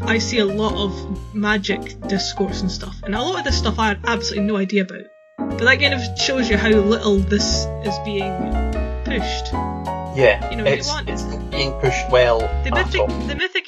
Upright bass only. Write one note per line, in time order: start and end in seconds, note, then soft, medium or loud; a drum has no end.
0.00 0.31 F#2 medium
0.35 muted upright bass stroke soft
0.47 1.11 D#2 medium
1.14 1.46 A#1 medium
1.48 2.45 G#1 medium
2.47 3.11 E1 medium
3.15 3.46 A#2 medium
3.49 4.46 D#2 medium
5.50 6.13 F#2 medium
6.17 6.48 D2 medium
6.51 7.14 D#2 medium
7.17 7.48 D#2 medium
7.50 8.47 D2 medium
8.50 9.47 B1 medium
9.51 10.14 E2 medium
10.18 10.49 B1 medium
10.51 11.48 A#1 medium
11.52 12.48 A1 medium
12.51 13.39 C#2 medium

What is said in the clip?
I see a lot of magic discourse and stuff, and a lot of this stuff I had absolutely no idea about. But that kind of shows you how little this is being pushed. Yeah, You know, you it's, want- it's not being pushed well The Mythic, all. the Mythic